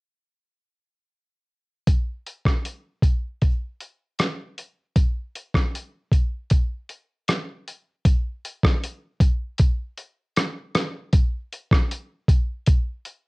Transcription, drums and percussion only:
1.87 kick medium
1.87 closed hi-hat medium
2.27 closed hi-hat soft
2.45 kick medium
2.45 cross-stick medium
2.65 closed hi-hat medium
3.02 kick medium
3.02 closed hi-hat soft
3.42 kick medium
3.42 closed hi-hat medium
3.81 closed hi-hat soft
4.19 cross-stick medium
4.19 closed hi-hat medium
4.58 closed hi-hat soft
4.96 kick loud
4.96 closed hi-hat medium
5.35 closed hi-hat soft
5.54 kick medium
5.54 cross-stick medium
5.75 closed hi-hat medium
6.12 kick medium
6.12 closed hi-hat soft
6.50 kick medium
6.50 closed hi-hat medium
6.89 closed hi-hat soft
7.28 cross-stick medium
7.28 closed hi-hat medium
7.68 closed hi-hat soft
8.05 kick loud
8.05 closed hi-hat medium
8.45 closed hi-hat soft
8.63 kick medium
8.63 cross-stick medium
8.83 closed hi-hat medium
9.20 kick medium
9.20 closed hi-hat medium
9.58 kick medium
9.58 closed hi-hat medium
9.98 closed hi-hat soft
10.37 cross-stick medium
10.37 closed hi-hat medium
10.75 cross-stick medium
10.75 closed hi-hat soft
11.13 kick loud
11.13 closed hi-hat medium
11.53 closed hi-hat soft
11.71 kick medium
11.71 cross-stick medium
11.91 closed hi-hat medium
12.28 kick medium
12.28 closed hi-hat medium
12.66 kick medium
12.66 closed hi-hat medium
13.05 closed hi-hat soft

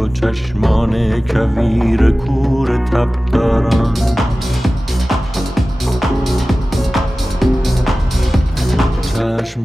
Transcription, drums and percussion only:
3.71 kick loud
3.71 closed hi-hat medium
3.71 tambourine soft
3.84 tambourine soft
3.95 closed hi-hat medium
3.95 open hi-hat loud
3.95 tambourine medium
4.07 closed hi-hat medium
4.07 tambourine soft
4.18 kick loud
4.18 snare loud
4.18 clap loud
4.18 closed hi-hat medium
4.18 tambourine soft
4.30 closed hi-hat soft
4.30 tambourine soft
4.41 open hi-hat medium
4.41 open hi-hat loud
4.41 tambourine medium
4.53 snare soft
4.53 closed hi-hat medium
4.53 tambourine soft
4.64 kick loud
4.64 closed hi-hat medium
4.64 tambourine soft
4.77 tambourine soft
4.88 snare soft
4.88 closed hi-hat medium
4.88 open hi-hat loud
4.88 tambourine medium
4.99 snare soft
4.99 closed hi-hat medium
4.99 tambourine soft
5.11 kick loud
5.11 snare loud
5.11 clap loud
5.11 closed hi-hat medium
5.11 tambourine soft
5.23 snare soft
5.23 tambourine soft
5.34 closed hi-hat medium
5.34 open hi-hat loud
5.34 tambourine medium
5.46 closed hi-hat medium
5.46 tambourine soft
5.57 kick loud
5.57 closed hi-hat medium
5.57 tambourine soft
5.69 tambourine soft
5.80 closed hi-hat medium
5.80 open hi-hat loud
5.80 tambourine medium
5.92 closed hi-hat medium
5.92 tambourine soft
6.02 kick loud
6.02 snare loud
6.02 clap loud
6.02 closed hi-hat medium
6.02 tambourine soft
6.15 tambourine soft
6.26 closed hi-hat medium
6.26 open hi-hat loud
6.26 tambourine medium
6.38 snare soft
6.38 closed hi-hat medium
6.38 tambourine soft
6.49 kick loud
6.49 closed hi-hat medium
6.49 tambourine soft
6.61 tambourine soft
6.72 kick medium
6.72 closed hi-hat medium
6.72 open hi-hat loud
6.72 tambourine medium
6.84 closed hi-hat medium
6.84 tambourine soft
6.95 kick loud
6.95 snare loud
6.95 clap loud
6.95 closed hi-hat medium
6.95 tambourine soft
7.07 tambourine soft
7.18 closed hi-hat medium
7.18 open hi-hat loud
7.18 tambourine medium
7.30 closed hi-hat medium
7.30 tambourine soft
7.42 kick loud
7.42 closed hi-hat medium
7.42 tambourine soft
7.54 tambourine soft
7.65 closed hi-hat medium
7.65 open hi-hat loud
7.65 tambourine medium
7.77 closed hi-hat medium
7.77 tambourine soft
7.88 kick loud
7.88 snare loud
7.88 clap loud
7.88 closed hi-hat medium
7.88 tambourine soft
8.00 closed hi-hat soft
8.00 tambourine soft
8.10 open hi-hat medium
8.10 open hi-hat loud
8.10 tambourine medium
8.22 snare soft
8.22 closed hi-hat medium
8.22 tambourine soft
8.34 kick loud
8.34 closed hi-hat medium
8.34 tambourine soft
8.46 tambourine soft
8.57 snare soft
8.57 closed hi-hat medium
8.57 open hi-hat loud
8.57 tambourine medium
8.69 snare soft
8.69 closed hi-hat medium
8.69 tambourine soft
8.79 kick loud
8.79 snare loud
8.79 clap loud
8.79 closed hi-hat medium
8.79 tambourine soft
8.92 snare soft
8.92 tambourine soft
9.03 closed hi-hat medium
9.03 open hi-hat loud
9.03 tambourine medium
9.15 closed hi-hat medium
9.15 tambourine soft

